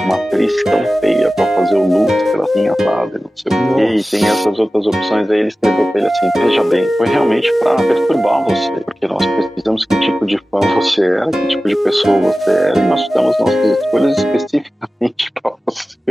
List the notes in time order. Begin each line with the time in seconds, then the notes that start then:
Already playing: D#4 F#4 A#4
0.13 D#5
0.31 G#4
0.66 D#4 G#4 C5 F5
0.84 D#5
1.01 D#5
1.37 D#4 G#4 C5 F5
1.72 D#5
1.90 D#5
2.07 D#4 G#4 A#4 C5
2.25 C5
2.44 C5
2.79 D#4 G#4 C5
3.50 C#4 F#4 A#4
4.21 C#4 F#4 A#4
4.92 C#4 F#4 A#4
5.64 C#4 F#4 A#4
6.00 F5
6.35 C#4 F4 G#4 A#4
6.72 C5
6.76 A#4
7.06 C#4 F4 G#4 A#4
7.42 A#4
7.77 C#4 F4 A#4
8.14 F5
8.49 C#4 F4 A#4
9.19 C#4 F4 A#4
9.90 C#4 F4 A#4
10.61 C#4 F4 A#4
11.33 C#4 F4 C5
11.68 G#4
12.04 C4 D#4 G#4 F5
12.21 D#5
12.39 D#5
12.74 C4 D#4 G#4 F5
13.09 D#5
13.45 C4 D#4 G#4 C5
13.81 D#5
14.17 C4 D#4 G#4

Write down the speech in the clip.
uma atriz tão feia pra fazer o Lúcifer assim assado e não sei o quê, e tem essas outras opções. Aí ele escreveu pra ele assim: veja bem, foi realmente pra perturbar você, porque nós pesquisamos que tipo de fã você era, que tipo de pessoa você era, e nós fizemos nossas escolhas especificamente pra você.